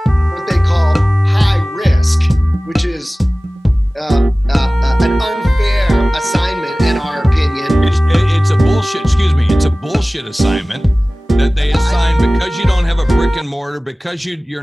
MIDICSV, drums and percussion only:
0, 0, Header, 1, 2, 480
1, 0, Start_track
1, 0, Key_signature, -2, "minor"
1, 0, Tempo, 899550
1, 30, Time_signature, 4, 2, 24, 8
1, 7159, End_track
2, 0, Start_track
2, 0, Title_t, "Drums"
2, 31, Note_on_c, 9, 36, 103
2, 33, Note_on_c, 9, 64, 66
2, 84, Note_off_c, 9, 36, 0
2, 87, Note_off_c, 9, 64, 0
2, 268, Note_on_c, 9, 37, 67
2, 270, Note_on_c, 9, 42, 63
2, 272, Note_on_c, 9, 36, 86
2, 322, Note_off_c, 9, 37, 0
2, 324, Note_off_c, 9, 42, 0
2, 325, Note_off_c, 9, 36, 0
2, 509, Note_on_c, 9, 37, 107
2, 510, Note_on_c, 9, 36, 104
2, 511, Note_on_c, 9, 63, 46
2, 562, Note_off_c, 9, 37, 0
2, 564, Note_off_c, 9, 36, 0
2, 564, Note_off_c, 9, 63, 0
2, 749, Note_on_c, 9, 42, 62
2, 749, Note_on_c, 9, 64, 67
2, 750, Note_on_c, 9, 36, 95
2, 802, Note_off_c, 9, 64, 0
2, 803, Note_off_c, 9, 42, 0
2, 804, Note_off_c, 9, 36, 0
2, 987, Note_on_c, 9, 64, 74
2, 989, Note_on_c, 9, 36, 107
2, 1041, Note_off_c, 9, 64, 0
2, 1043, Note_off_c, 9, 36, 0
2, 1226, Note_on_c, 9, 63, 50
2, 1226, Note_on_c, 9, 64, 73
2, 1227, Note_on_c, 9, 36, 101
2, 1230, Note_on_c, 9, 42, 72
2, 1280, Note_off_c, 9, 63, 0
2, 1280, Note_off_c, 9, 64, 0
2, 1281, Note_off_c, 9, 36, 0
2, 1284, Note_off_c, 9, 42, 0
2, 1355, Note_on_c, 9, 63, 72
2, 1408, Note_off_c, 9, 63, 0
2, 1468, Note_on_c, 9, 63, 50
2, 1469, Note_on_c, 9, 37, 106
2, 1470, Note_on_c, 9, 36, 109
2, 1522, Note_off_c, 9, 63, 0
2, 1523, Note_off_c, 9, 37, 0
2, 1524, Note_off_c, 9, 36, 0
2, 1707, Note_on_c, 9, 42, 73
2, 1708, Note_on_c, 9, 36, 92
2, 1712, Note_on_c, 9, 63, 65
2, 1760, Note_off_c, 9, 42, 0
2, 1761, Note_off_c, 9, 36, 0
2, 1766, Note_off_c, 9, 63, 0
2, 1835, Note_on_c, 9, 63, 42
2, 1888, Note_off_c, 9, 63, 0
2, 1948, Note_on_c, 9, 36, 116
2, 1951, Note_on_c, 9, 64, 68
2, 2001, Note_off_c, 9, 36, 0
2, 2004, Note_off_c, 9, 64, 0
2, 2189, Note_on_c, 9, 36, 89
2, 2189, Note_on_c, 9, 42, 73
2, 2242, Note_off_c, 9, 42, 0
2, 2243, Note_off_c, 9, 36, 0
2, 2427, Note_on_c, 9, 37, 109
2, 2428, Note_on_c, 9, 36, 110
2, 2431, Note_on_c, 9, 63, 48
2, 2480, Note_off_c, 9, 37, 0
2, 2481, Note_off_c, 9, 36, 0
2, 2485, Note_off_c, 9, 63, 0
2, 2667, Note_on_c, 9, 42, 69
2, 2668, Note_on_c, 9, 36, 94
2, 2669, Note_on_c, 9, 64, 67
2, 2721, Note_off_c, 9, 36, 0
2, 2721, Note_off_c, 9, 42, 0
2, 2722, Note_off_c, 9, 64, 0
2, 2907, Note_on_c, 9, 36, 104
2, 2907, Note_on_c, 9, 64, 78
2, 2960, Note_off_c, 9, 36, 0
2, 2960, Note_off_c, 9, 64, 0
2, 3145, Note_on_c, 9, 36, 93
2, 3146, Note_on_c, 9, 63, 50
2, 3146, Note_on_c, 9, 64, 70
2, 3147, Note_on_c, 9, 42, 71
2, 3198, Note_off_c, 9, 36, 0
2, 3200, Note_off_c, 9, 63, 0
2, 3200, Note_off_c, 9, 64, 0
2, 3201, Note_off_c, 9, 42, 0
2, 3387, Note_on_c, 9, 37, 106
2, 3388, Note_on_c, 9, 36, 111
2, 3441, Note_off_c, 9, 36, 0
2, 3441, Note_off_c, 9, 37, 0
2, 3626, Note_on_c, 9, 36, 91
2, 3626, Note_on_c, 9, 46, 73
2, 3630, Note_on_c, 9, 63, 64
2, 3680, Note_off_c, 9, 36, 0
2, 3680, Note_off_c, 9, 46, 0
2, 3683, Note_off_c, 9, 63, 0
2, 3755, Note_on_c, 9, 63, 43
2, 3808, Note_off_c, 9, 63, 0
2, 3866, Note_on_c, 9, 36, 106
2, 3869, Note_on_c, 9, 64, 71
2, 3920, Note_off_c, 9, 36, 0
2, 3922, Note_off_c, 9, 64, 0
2, 4107, Note_on_c, 9, 42, 70
2, 4108, Note_on_c, 9, 36, 91
2, 4160, Note_off_c, 9, 42, 0
2, 4161, Note_off_c, 9, 36, 0
2, 4346, Note_on_c, 9, 36, 99
2, 4346, Note_on_c, 9, 37, 104
2, 4350, Note_on_c, 9, 63, 48
2, 4399, Note_off_c, 9, 37, 0
2, 4400, Note_off_c, 9, 36, 0
2, 4403, Note_off_c, 9, 63, 0
2, 4586, Note_on_c, 9, 42, 61
2, 4586, Note_on_c, 9, 64, 71
2, 4587, Note_on_c, 9, 36, 94
2, 4639, Note_off_c, 9, 64, 0
2, 4640, Note_off_c, 9, 42, 0
2, 4641, Note_off_c, 9, 36, 0
2, 4827, Note_on_c, 9, 36, 112
2, 4828, Note_on_c, 9, 64, 77
2, 4880, Note_off_c, 9, 36, 0
2, 4881, Note_off_c, 9, 64, 0
2, 5065, Note_on_c, 9, 36, 90
2, 5065, Note_on_c, 9, 63, 52
2, 5065, Note_on_c, 9, 64, 72
2, 5067, Note_on_c, 9, 42, 73
2, 5118, Note_off_c, 9, 36, 0
2, 5118, Note_off_c, 9, 63, 0
2, 5118, Note_off_c, 9, 64, 0
2, 5121, Note_off_c, 9, 42, 0
2, 5307, Note_on_c, 9, 37, 106
2, 5308, Note_on_c, 9, 36, 105
2, 5360, Note_off_c, 9, 37, 0
2, 5361, Note_off_c, 9, 36, 0
2, 5545, Note_on_c, 9, 46, 73
2, 5546, Note_on_c, 9, 36, 91
2, 5551, Note_on_c, 9, 63, 64
2, 5599, Note_off_c, 9, 46, 0
2, 5600, Note_off_c, 9, 36, 0
2, 5604, Note_off_c, 9, 63, 0
2, 5673, Note_on_c, 9, 63, 46
2, 5727, Note_off_c, 9, 63, 0
2, 5786, Note_on_c, 9, 36, 114
2, 5839, Note_off_c, 9, 36, 0
2, 6028, Note_on_c, 9, 36, 91
2, 6028, Note_on_c, 9, 42, 65
2, 6081, Note_off_c, 9, 36, 0
2, 6081, Note_off_c, 9, 42, 0
2, 6266, Note_on_c, 9, 36, 107
2, 6267, Note_on_c, 9, 37, 100
2, 6320, Note_off_c, 9, 36, 0
2, 6320, Note_off_c, 9, 37, 0
2, 6507, Note_on_c, 9, 36, 93
2, 6507, Note_on_c, 9, 42, 65
2, 6560, Note_off_c, 9, 36, 0
2, 6561, Note_off_c, 9, 42, 0
2, 6746, Note_on_c, 9, 36, 109
2, 6800, Note_off_c, 9, 36, 0
2, 6984, Note_on_c, 9, 36, 96
2, 6988, Note_on_c, 9, 42, 71
2, 7037, Note_off_c, 9, 36, 0
2, 7042, Note_off_c, 9, 42, 0
2, 7159, End_track
0, 0, End_of_file